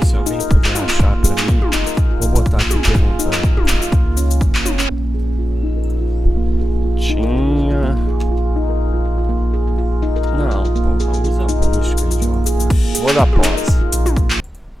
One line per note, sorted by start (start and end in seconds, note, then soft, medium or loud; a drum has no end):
0.02 0.15 F4 medium
0.02 kick loud
0.02 shaker soft
0.26 0.34 D#4 loud
0.26 shaker medium
0.40 0.50 A#4 medium
0.40 shaker medium
0.51 kick loud
0.51 shaker soft
0.64 0.75 F4 medium
0.64 clap medium
0.75 mid tom medium
0.75 shaker medium
0.89 0.98 F4 medium
0.89 clap medium
0.89 shaker medium
0.99 1.10 A#1 loud
0.99 1.12 A#3 medium
0.99 kick loud
0.99 shaker soft
1.24 1.37 G#4 medium
1.24 shaker medium
1.38 clap medium
1.38 shaker soft
1.48 1.61 F4 medium
1.48 kick loud
1.48 shaker soft
1.62 mid tom loud
1.73 1.84 F1 medium
1.73 1.80 D#4 loud
1.73 clap medium
1.73 shaker medium
1.86 1.96 A#4 medium
1.86 shaker medium
1.97 kick loud
1.97 shaker soft
2.11 2.21 F4 medium
2.22 2.79 A#1 medium
2.22 shaker medium
2.35 2.45 F4 medium
2.35 shaker medium
2.46 2.58 A#3 medium
2.46 kick loud
2.46 shaker soft
2.60 clap loud
2.70 2.83 G#4 medium
2.70 mid tom medium
2.70 shaker medium
2.84 2.93 F1 loud
2.84 clap medium
2.84 shaker medium
2.95 3.06 A#1 loud
2.95 3.08 F4 medium
2.95 kick loud
2.95 shaker soft
3.19 3.26 D#4 loud
3.19 shaker medium
3.33 3.42 A#4 medium
3.33 clap medium
3.33 shaker soft
3.43 kick loud
3.43 shaker soft
3.57 3.67 F4 medium
3.57 mid tom loud
3.68 3.79 F1 medium
3.68 clap medium
3.68 shaker medium
3.81 3.91 F4 medium
3.81 shaker medium
3.92 4.43 C#2 loud
3.92 4.05 A#3 medium
3.92 kick loud
3.92 shaker soft
4.17 4.30 C#4 medium
4.17 shaker medium
4.31 shaker soft
4.41 4.86 F1 medium
4.41 4.53 A#3 medium
4.41 kick loud
4.41 shaker soft
4.55 clap loud
4.66 4.73 C#4 medium
4.66 mid tom medium
4.66 shaker medium
4.79 4.89 C#4 loud
4.79 clap loud
4.79 shaker medium
4.90 12.68 A#1 medium
4.90 5.02 A#3 medium
5.14 5.27 G#4 medium
5.38 5.51 F4 medium
5.38 shaker soft
5.63 5.70 D#4 loud
5.63 shaker medium
5.77 5.86 A#4 medium
5.77 shaker soft
5.88 shaker soft
6.01 6.11 F4 medium
6.12 shaker medium
6.25 6.35 F4 medium
6.25 shaker soft
6.36 6.48 A#3 medium
6.36 shaker soft
6.61 6.73 G#4 medium
6.61 shaker medium
6.75 shaker soft
6.85 6.98 F4 medium
6.85 shaker soft
7.09 7.17 D#4 loud
7.09 shaker medium
7.23 7.33 A#4 medium
7.23 shaker medium
7.34 shaker soft
7.47 7.58 F4 medium
7.59 shaker medium
7.72 7.82 F4 medium
7.72 shaker medium
7.83 7.95 A#3 medium
7.83 shaker soft
8.07 8.20 G#4 medium
8.07 shaker medium
8.21 shaker medium
8.32 8.44 F4 medium
8.32 shaker soft
8.56 8.63 D#4 loud
8.56 shaker medium
8.69 8.79 A#4 medium
8.69 shaker medium
8.80 shaker soft
8.94 9.04 F4 medium
9.05 shaker loud
9.18 9.28 F4 medium
9.18 shaker medium
9.29 9.41 A#3 medium
9.29 shaker soft
9.53 9.66 G#4 medium
9.53 shaker medium
9.67 shaker medium
9.78 9.91 F4 medium
9.78 shaker soft
10.02 10.09 D#4 medium
10.02 shaker medium
10.16 10.26 A#4 medium
10.16 shaker medium
10.27 shaker soft
10.40 10.50 F4 medium
10.51 shaker medium
10.65 10.74 F4 medium
10.65 shaker medium
10.75 10.87 A#3 medium
10.75 shaker soft
11.00 11.13 G#4 medium
11.00 shaker medium
11.14 shaker medium
11.24 11.37 F4 medium
11.24 shaker soft
11.49 11.56 D#4 loud
11.49 shaker medium
11.62 11.72 A#4 medium
11.62 shaker medium
11.73 shaker soft
11.86 11.97 F4 medium
11.98 shaker medium
12.11 12.21 F4 medium
12.11 shaker medium
12.22 12.34 A#3 medium
12.22 shaker soft
12.46 12.59 G#4 medium
12.46 shaker medium
12.60 shaker medium
12.70 12.81 A#1 loud
12.70 kick loud
12.70 crash loud
12.70 shaker soft
12.95 13.08 G#4 medium
12.95 open hi-hat loud
12.95 shaker medium
13.08 clap loud
13.08 shaker medium
13.19 13.32 F4 medium
13.19 kick loud
13.19 shaker soft
13.33 mid tom loud
13.44 13.54 F1 medium
13.44 13.51 D#4 loud
13.44 clap medium
13.44 open hi-hat medium
13.44 shaker medium
13.57 13.67 A#4 medium
13.57 shaker medium
13.68 kick loud
13.68 shaker soft
13.81 13.92 F4 medium
13.92 14.40 A#1 medium
13.92 open hi-hat medium
13.92 shaker medium
14.06 14.15 F4 medium
14.06 mid tom medium
14.06 shaker medium
14.16 14.29 A#3 medium
14.16 kick loud
14.16 shaker soft
14.30 clap loud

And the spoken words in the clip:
Se alguém puder achar para mim, vou botar aqui perguntando. Tinha. Não, porra, usa busca, idiota. Vou dar pause.